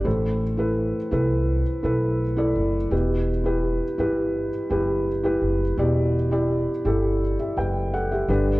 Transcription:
<<
  \new Staff \with { instrumentName = "Felt piano" } { \time 4/4 \key e \minor \tempo 4 = 84 << { r1 | r1 | r2 r16 <g' e''>16 <b' g''>8 <a' fis''>16 <g' e''>8 r16 | } \\ { <e' a' c''>8 r16 <e' a' b'>8 r16 <e' a' b'>8. r16 <e' a' b'>8 r16 <e' a' d''>8 r16 | <e' g' b'>8 r16 <e' g' b'>8 r16 <e' g' b'>8. r16 <e' g' b'>8 r16 <e' g' b'>8 r16 | <e' g' d''>8 r16 <e' g' d''>8 r16 <e' g' a'>8. r4 r16 <d' g' b'>8 | } >> }
  \new Staff \with { instrumentName = "Felt piano" } { \clef bass \time 4/4 \key e \minor <a, e>4. r2 r8 | b,4. r2 r8 | b,4. r2 <g, d>8 | }
  \new Staff \with { instrumentName = "Upright bass" } { \clef bass \time 4/4 \key e \minor a,,4~ a,,16 r16 c,8. r16 b,,4 fis,,8 | e,,4~ e,,16 r16 g,,8. r16 fis,,4 fis,,8 | e,,4~ e,,16 r16 g,,8. r16 fis,,4 g,,8 | }
>>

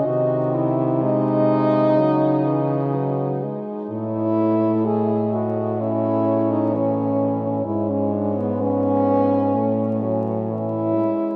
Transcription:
<<
  \new Staff \with { instrumentName = "French horn" } { \time 4/4 \key a \lydian \tempo 4 = 63 dis''4 dis''8 dis''8 cis''8 b'4 r8 | cis''4 dis''4 cis''2 | cis''4 b'8 b'8 cis''8 r8 cis''4 | }
  \new Staff \with { instrumentName = "French horn" } { \time 4/4 \key a \lydian fis'8 e'8 dis'2~ dis'8 r8 | e'4 gis'8 fis'8 e'8. dis'16 cis'8. cis'16 | e'16 cis'16 d'16 b16 cis'4.~ cis'16 r16 e'4 | }
  \new Staff \with { instrumentName = "French horn" } { \clef bass \time 4/4 \key a \lydian dis4 gis4 fis8 e8 fis8 gis8 | a4. r8 cis'4 e4 | gis4 b4 a8 fis8 e8 gis8 | }
  \new Staff \with { instrumentName = "French horn" } { \clef bass \time 4/4 \key a \lydian bis,2 cis4. r8 | a,1 | gis,2 a,4. r8 | }
>>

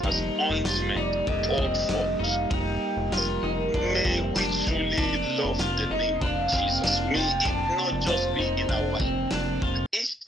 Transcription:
<<
  \new Staff \with { instrumentName = "Soft synth lead" } { \time 4/4 \key ees \lydian \tempo 4 = 97 r4. d''8 ees''4. f''8 | g''4 bes'2 r4 | r4. ees''8 f''4. g''8 | a''4 c''2 r4 | }
  \new Staff \with { instrumentName = "Clean electric guitar" } { \time 4/4 \key ees \lydian ees'4 f'8 ees'8 d8 c'8 d8 ees'8 | ees'4 f'8 ees'8 d'8 c'8 d'8 ees'8 | d'4 f'8 ees'8 d'8 c'8 d'8 f'8 | d'4 f'8 ees'8 d'8 c'8 d'8 f'8 | }
  \new Staff \with { instrumentName = "Tonewheel organ" } { \time 4/4 \key ees \lydian << { <g g'>1~ | <g g'>1 | <c c'>1~ | <c c'>1 | } \\ { bes1~ | bes1~ | bes1~ | bes1 | } >> }
  \new Staff \with { instrumentName = "Analog synth bass" } { \clef bass \time 4/4 \key ees \lydian f,,8 r16 f,,16 f,,8 f,,8 f,,8 f,,8 f,,8 f,,8 | f,,8 r16 f,,16 f,,8 f,,8 f,,8 f,,8 f,,8 f,,8 | f,,8 r16 f,,16 f,,8 f,,8 f,,8 f,,8 f,,8 f,,8 | f,,8 r16 f,,16 f,,8 f,,8 f,,8 f,,8 f,,8 f,,8 | }
  \new DrumStaff \with { instrumentName = "Drums" } \drummode { \time 4/4 <bd cymr>4 <cymr sn tamb>4 <bd cymr>8 bd8 <cymr sn tamb>4 | <bd cymr>4 <cymr sn tamb>4 <bd cymr>8 bd8 <cymr sn tamb>8 bd8 | <bd cymr>4 <cymr sn tamb>4 <bd cymr>8 bd8 <cymr sn tamb>4 | <bd cymr>4 <cymr sn tamb>4 <bd cymr>8 bd8 <cymr sn tamb>8 bd8 | }
>>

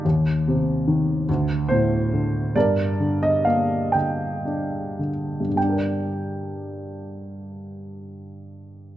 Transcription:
<<
  \new Staff \with { instrumentName = "Grand piano" } { \time 6/8 \key g \minor \tempo 4. = 41 << { r2 c''4 | d''8. ees''16 f''8 g''4 r8 | g''2. | } \\ { r2. | bes'4. r4. | r2. | } >> }
  \new Staff \with { instrumentName = "Grand piano" } { \clef bass \time 6/8 \key g \minor ees,8 c8 ees8 d,8 a,8 d8 | g,8 d8 bes8 d8 d'8 d8 | <g, d g d' bes' d''>2. | }
>>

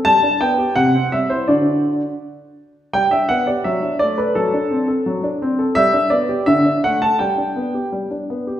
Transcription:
\new Staff \with { instrumentName = "Grand piano" } { \time 2/4 \key g \major \tempo 4 = 83 << { a''8 g''8 fis''8 e''16 c''16 | d''4 r4 | g''16 e''16 fis''16 d''16 e''8 d''16 b'16 | a'4. r8 |
e''8 d''8 e''8 fis''16 a''16 | g''4. r8 | } \\ { g16 d'16 b16 g'16 c16 c'16 g16 e'16 | <d d' fis'>4 r4 | g16 d'16 b16 g'16 fis16 d'16 a16 a'16 | fis16 d'16 c'16 a'16 fis16 d'16 c'16 a'16 |
g16 d'16 b16 g'16 d16 d'16 a16 a'16 | g16 d'16 b16 g'16 g16 d'16 b16 g'16 | } >> }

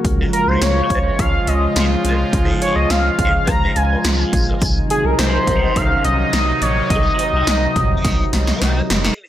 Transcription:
<<
  \new Staff \with { instrumentName = "Analog synth lead" } { \time 4/4 \key des \major \tempo 4 = 105 r8 bes'16 c''16 des''4 f''8 ees''8 r4 | r8 des''16 ees''16 f''4 bes''8 aes''8 r4 | r8 aes'16 bes'16 c''4 f''8 ees''4 des''8 | ees''2. r4 | }
  \new Staff \with { instrumentName = "Analog synth pad" } { \clef bass \time 4/4 \key des \major <des f aes f'>1~ | <des f aes f'>1 | <c ees ges ees'>1~ | <c ees ges ees'>1 | }
  \new Staff \with { instrumentName = "Analog synth bass" } { \clef bass \time 4/4 \key des \major des,8 r16 des,16 des,8 des,8 des,8 des,8 des,8 c,8 | des,8 r16 des,16 des,8 des,8 des,8 des,8 des,8 bes,,8 | c,8 r16 c,16 c,8 c,8 c,8 c,8 c,8 bes,,8 | c,8 r16 c,16 c,8 c,8 c,8 c,8 c,8 ges,,8 | }
  \new DrumStaff \with { instrumentName = "Drums" } \drummode { \time 4/4 <hh bd>8 hh8 <hh sn>8 <hh bd>8 <hh bd>8 hh8 <hh sn>8 hh8 | <hh bd>8 hh8 <hh sn>8 <hh bd>8 <hh bd>8 hh8 <hh sn>8 <hh bd>8 | <hh bd>8 hh8 <hh sn>8 <hh bd>8 <hh bd>8 hh8 <hh sn>8 hh8 | <hh bd>8 hh8 <hh sn>8 <hh bd toml>8 <hh bd sn>8 <hh sn>16 sn16 <hh sn>8 <hh sn>16 sn16 | }
>>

